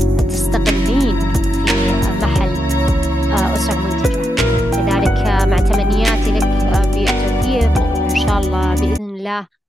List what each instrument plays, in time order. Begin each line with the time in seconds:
Already playing: upright bass F#1, string section F#3, felt piano A#3 C#4 E4 F#4 C#5
0.00 steel tongue drum F#4, closed hi-hat, shaker
0.19 steel tongue drum F#3, string section A#5, kick, closed hi-hat, shaker
0.27 string section E4
0.34 steel tongue drum E3, closed hi-hat, shaker
0.53 steel tongue drum E4, shaker
0.67 steel tongue drum C#4, clap, closed hi-hat, shaker
0.86 steel tongue drum A#3, closed hi-hat, shaker
1.01 steel tongue drum F#3, closed hi-hat, shaker
1.20 steel tongue drum E3, shaker
1.34 steel tongue drum E4, kick, closed hi-hat, shaker
1.44 closed hi-hat
1.54 steel tongue drum C#4, string section C#5, closed hi-hat, shaker
1.67 felt piano A#3 C#4 E4 F#4 A#4, steel tongue drum A#3, clap, closed hi-hat, shaker
1.87 steel tongue drum F#3, shaker
2.02 steel tongue drum E3, kick, closed hi-hat, shaker
2.20 upright bass C#2, steel tongue drum E4, closed hi-hat, shaker
2.34 felt piano A#3 C#4 E4 F#4 C#5, steel tongue drum C#4, kick, closed hi-hat, shaker
2.54 steel tongue drum A#3, shaker
2.69 steel tongue drum C#4, closed hi-hat, shaker
2.88 steel tongue drum E3, kick, closed hi-hat, shaker
3.03 steel tongue drum E4, closed hi-hat, shaker
3.22 steel tongue drum C#4, shaker
3.37 steel tongue drum A#3, closed hi-hat, shaker
3.56 steel tongue drum F#3, closed hi-hat, shaker
3.71 steel tongue drum E3, closed hi-hat, shaker
3.89 steel tongue drum E4, shaker
4.04 steel tongue drum C#4, electric slide guitar B4, kick, closed hi-hat, shaker
4.14 closed hi-hat
4.23 steel tongue drum A#3, closed hi-hat, shaker
4.37 upright bass A#1, steel tongue drum F#3, felt piano A#3 C#4 E4 F#4 A#4, electric slide guitar A#4, clap, closed hi-hat, shaker
4.57 steel tongue drum E3, kick, shaker
4.72 steel tongue drum E4, electric slide guitar G5, closed hi-hat, shaker
4.91 steel tongue drum C#4, closed hi-hat, shaker
4.99 electric slide guitar G5
5.05 upright bass G1, felt piano B3 D4 B4 D5, steel tongue drum F#4, electric slide guitar F#5, kick, closed hi-hat, shaker
5.24 steel tongue drum D4, shaker
5.39 steel tongue drum G4, closed hi-hat, shaker
5.48 string section D5
5.58 steel tongue drum G3, kick, closed hi-hat, shaker
5.69 string section B3
5.73 steel tongue drum F#3, electric slide guitar G5, closed hi-hat, shaker
5.92 steel tongue drum F#4, shaker
6.06 steel tongue drum D4, clap, closed hi-hat, shaker
6.25 steel tongue drum B3, closed hi-hat, shaker
6.40 steel tongue drum G3, electric slide guitar G5, closed hi-hat, shaker
6.60 steel tongue drum F#3, shaker
6.74 steel tongue drum F#4, kick, closed hi-hat, shaker
6.84 closed hi-hat
6.93 steel tongue drum D4, closed hi-hat, shaker
7.07 felt piano B3 D4 F#4 A#4, steel tongue drum B3, electric slide guitar F#5, clap, closed hi-hat, shaker
7.27 steel tongue drum G3, shaker
7.42 steel tongue drum F#3, kick, closed hi-hat, shaker
7.60 upright bass D2, steel tongue drum F#4, closed hi-hat, shaker
7.74 felt piano F#3 B3 D4 B4, steel tongue drum D4, electric slide guitar G5, kick, closed hi-hat, shaker
7.95 steel tongue drum B3, shaker
8.09 steel tongue drum D4, closed hi-hat, shaker
8.28 steel tongue drum F#3, kick, closed hi-hat, shaker
8.43 steel tongue drum F#4, closed hi-hat, shaker
8.62 steel tongue drum D4, shaker
8.77 steel tongue drum B3, closed hi-hat, shaker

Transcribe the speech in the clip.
تستقلين في آه، محل آه، أسر منتجة. لذلك مع تمنياتي لك بالتوفيق وإن شاء الله بإذن الله